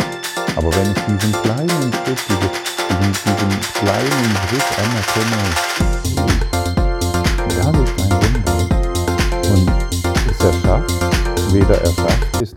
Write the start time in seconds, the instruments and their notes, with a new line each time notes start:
Already playing: string machine A5 A6
0.00 fm electric piano F3 F4 G4 A#4 D5 F5, tambourine
0.12 closed hi-hat
0.24 clap, open hi-hat, tambourine
0.37 fm electric piano F3 F4 G4 A#4 D5 F5, closed hi-hat, tambourine
0.48 kick, clap, tambourine
0.61 closed hi-hat
0.72 fm electric piano F3 F4 A4 C5 D5 F5, clap, open hi-hat, tambourine
0.85 closed hi-hat, tambourine
0.97 fm electric piano F3 F4 G4 A4 D5 F5, kick, clap, tambourine
1.09 closed hi-hat
1.21 clap, open hi-hat, tambourine
1.33 fm electric piano F3 F4 G4 A4 D5 F5, closed hi-hat, tambourine
1.45 kick, clap, tambourine
1.58 closed hi-hat
1.69 fm electric piano F3 F4 A4 C5 D5 F5, clap, open hi-hat, tambourine
1.82 closed hi-hat, tambourine
1.93 fm electric piano F3 F4 G4 A#4 D5 F5, kick, clap, tambourine
2.06 clap, closed hi-hat
2.17 clap, open hi-hat, tambourine
2.30 fm electric piano F3 F4 G4 A#4 D5 F5, clap, closed hi-hat, tambourine
2.42 fm electric piano F3 F4 G4 A#4 D5 F5, kick, clap, tambourine
2.54 clap, closed hi-hat
2.66 clap, open hi-hat, tambourine
2.78 fm electric piano F3 F4 G4 A4 D5 F5, clap, closed hi-hat, tambourine
2.90 fm electric piano F3 F4 G4 A4 D5 F5, kick, clap, tambourine
3.03 clap
3.14 clap, open hi-hat, tambourine
3.27 fm electric piano F3 F4 G4 A4 D5 F5, clap, closed hi-hat, tambourine
3.38 fm electric piano F3 F4 G4 A4 D5 F5, kick, clap, tambourine
3.51 clap, closed hi-hat
3.63 clap, open hi-hat, tambourine
3.75 fm electric piano F3 F4 G4 A#4 D5 F5, clap, closed hi-hat, tambourine
3.87 fm electric piano F3 F4 G4 A#4 D5 F5, kick, clap, tambourine
3.93 clap
3.99 clap, closed hi-hat
4.05 clap
4.11 fm electric piano F3 F4 G4 A#4 D5 F5, clap, open hi-hat, tambourine
4.17 clap
4.24 clap, closed hi-hat, tambourine
4.29 clap
4.35 fm electric piano F3 F4 G4 A#4 D5 F5, kick, clap, tambourine
4.42 clap
4.48 clap, closed hi-hat
4.54 clap
4.59 fm electric piano F3 F4 G4 A#4 D5 F5, clap, open hi-hat, tambourine
4.66 clap
4.72 clap, closed hi-hat, tambourine
4.78 clap
4.84 fm electric piano F3 F4 G4 A4 D5 F5, kick, clap, tambourine
4.90 clap
4.96 clap, closed hi-hat
5.02 clap
5.08 fm electric piano F3 F4 G4 A4 D5 F5, clap, open hi-hat, tambourine
5.14 clap
5.20 clap, closed hi-hat, tambourine
5.26 clap
5.32 fm electric piano F3 F4 G4 A4 D5 F5, kick, clap, tambourine
5.38 clap
5.45 clap, closed hi-hat
5.50 clap
5.56 fm electric piano F3 F4 G4 A4 D5 F5, clap, open hi-hat, tambourine
5.63 clap
5.69 clap, open hi-hat, tambourine
5.75 clap
5.80 fm bass F1, fm electric piano F3 F4 G4 A#4 D5 F5, string machine C6 C7, kick, crash, tambourine
5.93 closed hi-hat
6.05 fm bass F2, open hi-hat, tambourine
6.17 fm bass F2, fm electric piano F3 F4 G4 A#4 D5 F5, closed hi-hat, tambourine
6.29 fm bass F1, kick, clap, tambourine
6.41 cross-stick, closed hi-hat
6.53 fm bass F2, fm electric piano F3 F4 A4 C5 D5 F5, open hi-hat, tambourine
6.66 fm bass F2, closed hi-hat, tambourine
6.77 fm bass F1, fm electric piano F3 F4 A4 C5 D5 F5, kick, tambourine
7.01 fm bass F2, open hi-hat, tambourine
7.14 fm bass F2, fm electric piano F3 F4 A4 C5 D5 F5, closed hi-hat, tambourine
7.26 fm bass F1, kick, clap, tambourine
7.38 fm electric piano F3 F4 A4 A#4 D5 G5, closed hi-hat
7.50 fm bass F2, cross-stick, open hi-hat, tambourine
7.62 fm bass F2, closed hi-hat, tambourine
7.74 fm bass F1, fm electric piano F3 F4 A4 A#4 D5 F5, kick, tambourine
7.87 clap, closed hi-hat
7.98 fm bass F2, open hi-hat, tambourine
8.11 fm bass F2, fm electric piano F3 F4 A4 A#4 D5 F5, closed hi-hat, tambourine
8.22 fm bass F1, kick, clap, tambourine
8.35 cross-stick, closed hi-hat
8.47 fm bass F2, fm electric piano F3 F4 A4 A#4 D5 F5, open hi-hat, tambourine
8.59 fm bass F2, closed hi-hat, tambourine
8.71 fm bass F1, fm electric piano F3 C4 F4 A4 C5 D#5, kick, tambourine
8.83 closed hi-hat
8.95 fm bass F2, open hi-hat, tambourine
9.08 fm bass F2, fm electric piano F3 C4 F4 A4 C5 F5, cross-stick, closed hi-hat, tambourine
9.19 fm bass F1, kick, clap, tambourine
9.32 fm electric piano F3 C4 F4 A4 C5 G5, closed hi-hat
9.43 fm bass F2, open hi-hat, tambourine
9.56 fm bass F2, open hi-hat, tambourine
9.68 fm bass F1, fm electric piano F3 F4 G4 A#4 D5 F5, kick, tambourine
9.80 closed hi-hat
9.92 fm bass F2, open hi-hat, tambourine
10.04 fm bass F2, fm electric piano F3 F4 G4 A#4 D5 F5, closed hi-hat, tambourine
10.16 fm bass F1, kick, clap, tambourine
10.29 cross-stick, closed hi-hat
10.40 fm bass F2, fm electric piano F3 F4 A4 C5 D5 F5, open hi-hat, tambourine
10.53 fm bass F2, closed hi-hat, tambourine
10.64 fm bass F1, fm electric piano F3 F4 A4 C5 D5 F5, kick, tambourine
10.88 fm bass F2, open hi-hat, tambourine
11.01 fm bass F2, fm electric piano F3 F4 A4 C5 D5 F5, closed hi-hat, tambourine
11.13 fm bass F1, kick, clap, tambourine
11.25 fm electric piano F3 F4 A4 A#4 D5 G5, closed hi-hat
11.37 fm bass F2, cross-stick, open hi-hat, tambourine
11.49 fm bass F2, closed hi-hat, tambourine
11.61 fm bass F1, fm electric piano F3 F4 A4 A#4 D5 F5, kick, tambourine
11.74 clap, closed hi-hat
11.85 fm bass F2, open hi-hat, tambourine
11.98 fm bass F2, fm electric piano F3 F4 A4 A#4 D5 F5, closed hi-hat, tambourine
12.09 fm bass F1, kick, clap, tambourine
12.22 cross-stick, closed hi-hat
12.34 fm bass F2, fm electric piano F3 F4 A4 A#4 D5 F5, open hi-hat, tambourine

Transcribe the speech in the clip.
Aber wenn ich diesen kleinen Schritt, diese, diesen, diesen kleinen Schritt anerkenne, hey, das ist ein Wunder und es erschafft, weder erschafft ist